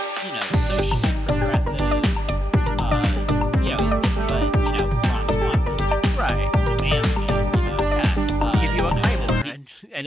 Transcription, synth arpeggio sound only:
0.53 0.61 G3 medium
0.53 0.61 G4 medium
0.78 0.89 G4 loud
0.78 0.89 G5 medium
1.03 1.08 G5 loud
1.03 1.08 G6 medium
1.28 1.36 D5 medium
1.28 1.36 D6 medium
1.41 1.48 G4 medium
1.41 1.48 G5 medium
1.66 1.73 A#4 medium
1.66 1.73 A#5 medium
1.91 1.95 D5 loud
1.91 1.95 D6 medium
2.03 2.11 G4 medium
2.03 2.11 G5 medium
2.28 2.36 D5 medium
2.28 2.36 D6 medium
2.53 2.64 G3 medium
2.53 2.64 G4 medium
2.66 2.73 A#4 medium
2.66 2.73 A#5 medium
2.91 2.95 D5 loud
2.91 2.95 D6 medium
3.16 3.23 G3 medium
3.16 3.23 G4 medium
3.28 3.36 D5 medium
3.28 3.36 D6 medium
3.53 3.64 G3 loud
3.53 3.64 G4 medium
3.78 3.83 G4 medium
3.78 3.83 G5 medium
3.91 3.95 D5 loud
3.91 3.95 D6 medium
4.16 4.23 G3 medium
4.16 4.23 G4 medium
4.41 4.51 D4 medium
4.41 4.51 D5 medium
4.53 4.61 G3 medium
4.53 4.61 G4 medium
4.78 4.89 G4 loud
4.78 4.89 G5 medium
5.04 5.08 G5 loud
5.04 5.08 G6 medium
5.28 5.36 D5 medium
5.28 5.36 D6 medium
5.41 5.48 G4 medium
5.41 5.48 G5 medium
5.66 5.73 A#4 medium
5.66 5.73 A#5 medium
5.91 5.95 D5 loud
5.91 5.95 D6 medium
6.03 6.11 G4 medium
6.03 6.11 G5 medium
6.28 6.36 D5 medium
6.28 6.36 D6 medium
6.54 6.64 G3 medium
6.54 6.64 G4 medium
6.66 6.73 A#4 medium
6.66 6.73 A#5 medium
6.91 6.95 D5 loud
6.91 6.95 D6 medium
7.16 7.23 G3 medium
7.16 7.23 G4 medium
7.28 7.36 D5 medium
7.28 7.36 D6 medium
7.53 7.64 G3 loud
7.53 7.64 G4 medium
7.79 7.83 G4 medium
7.79 7.83 G5 medium
7.91 7.95 D5 loud
7.91 7.95 D6 medium
8.16 8.23 G3 medium
8.16 8.23 G4 medium
8.41 8.51 D4 medium
8.41 8.51 D5 medium
8.53 8.61 G3 medium
8.53 8.61 G4 medium
8.78 8.89 G4 loud
8.78 8.89 G5 medium
9.03 9.08 G5 loud
9.03 9.08 G6 medium
9.28 9.36 D#5 medium
9.28 9.36 D#6 medium

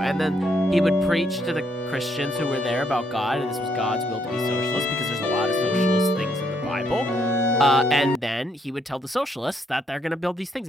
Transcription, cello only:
0.00 1.37 F#2 medium
1.38 4.04 B2 medium
4.29 4.77 B2 medium
4.76 5.22 D3 medium
5.23 5.68 E3 medium
5.70 6.15 F#3 medium
6.17 6.64 D3 medium
6.63 7.10 B2 medium
7.08 7.55 A#2 medium
7.54 8.00 B2 medium
8.00 8.15 C#3 medium

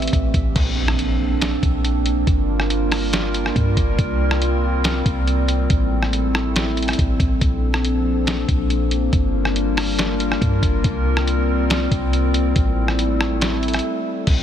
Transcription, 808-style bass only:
0.13 0.33 A1 loud
0.34 0.55 A1 loud
0.56 1.59 A#1 loud
1.63 2.25 A#1 loud
2.27 3.52 G1 loud
3.56 3.76 G2 loud
3.77 3.98 G1 loud
3.99 5.02 C2 loud
5.06 5.67 C2 loud
5.70 6.95 A1 loud
6.99 7.19 A1 loud
7.20 7.40 A1 loud
7.41 8.45 A#1 loud
8.48 9.10 A#1 loud
9.13 10.37 G1 loud
10.42 10.62 G2 loud
10.63 10.83 G1 loud
10.84 11.87 C2 loud
11.91 12.53 C2 loud
12.56 13.80 A1 loud
14.27 14.43 A#1 loud

